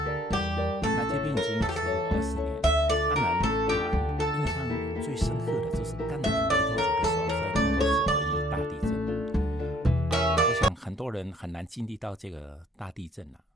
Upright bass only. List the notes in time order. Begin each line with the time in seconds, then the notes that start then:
Already playing: D2
0.30 E2
0.82 A1
1.61 E2
2.11 C#2
2.63 D2
3.40 A1
3.93 D2
4.45 E2
5.22 A#2
5.73 A#1
6.26 A1
7.03 E2
7.55 C#2
8.06 D2
8.83 A1
9.34 D2
9.86 E2
10.63 A#2